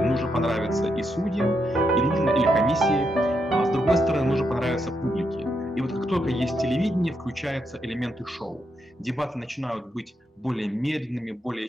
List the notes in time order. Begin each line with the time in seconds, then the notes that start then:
Already playing: E2 G3 E4
0.00 B2
0.33 E3
0.69 G3
1.39 B2 C#5
1.74 E2 G4 B4
1.81 C#5
1.89 B4
2.10 G3 C#5
2.27 D5
2.45 D3 E5
2.80 G3 G5
3.15 B3 D5
3.51 G3 F#5
3.87 E2 G4 E5
4.25 G3
4.63 E3
5.04 G3
5.46 B3
5.90 G3
6.15 E2
6.23 B2
6.32 B3
6.40 E4
6.49 G4
6.58 E5